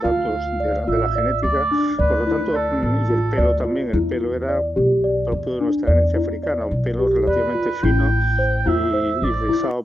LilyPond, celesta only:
\new Staff \with { instrumentName = "Celesta" } { \time 7/8 \key d \dorian \tempo 4 = 108 f'4 d''8 f'8 d''4 d'8 | d''8 e'8 d''4 f'8 d''8 f'8 | e'4 d''8 g'8 d''4 d'8 | d''8 e'8 d''4 g'8 d''8 f'8 |
e'4 c''8 e'8 c''4 e'8 | }